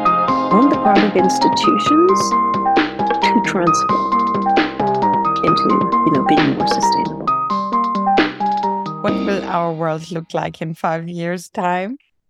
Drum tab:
CC |------------------------------------------------------------------------------------------------|------------------------------------------------------------------------------------------------|------------------------------------------------------------------------------------------------|------------------------------------------------------------------------------------------------|
HH |x-----------o-----------x-----x-----x-----------x-----------x--x--x--x--x-----------x-----------|x-----------x-----------x-----------x-----------x-----------x---x---x---x-----------x-----------|x-----------o-----------x---x---x---x---x---x---x-----------x---x---x---x-----------x-----x-----|x-----------x-----------x-----------x-----------x-----------x---x---x---x-----------x-----------|
CP |------------------------------------------------x-----------------------------------------------|------------------------------------------------x-----------------------------------------------|------------------------------------------------x-----------------------------------------------|------------------------------------------------x-----------------------------------------------|
SD |------------------------------------------------o-----------------------------------------------|------------------------------------------------o-----------------r-----------------------------|------------------------------------------------o-----------------------------------------------|------------------------------------------------o-----------------r-----------------------------|
BD |------------o-----------------------o-----------------------o-----------------o-----------------|o-----------------o-----------------o-----------------------o-----------------------------------|------------o-----------------------o-----------------------o-----------------o-----------------|o-----------------o-----------------o-----------------------o-----------------------------------|

CC |------------------------------------------------------------------------------------------------|x-----------------------------------------------------------------------------------------------|
HH |x-----------o-----------x-----x-----x-----------x-----------x--x--x--x--x-----------x-----------|------------------------------------------------------------------------------------------------|
CP |------------------------------------------------x-----------------------------------------------|------------------------------------------------------------------------------------------------|
SD |------------------------------------------------o-----------------------------------------------|------------------------------------------------------------------------------------------------|
BD |------------------------------------------------------------------------------------------------|o-----------------------------------------------------------------------------------------------|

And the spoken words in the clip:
on the part of institutions to transform into, you know, being more sustainable. What will our world look like in five years' time?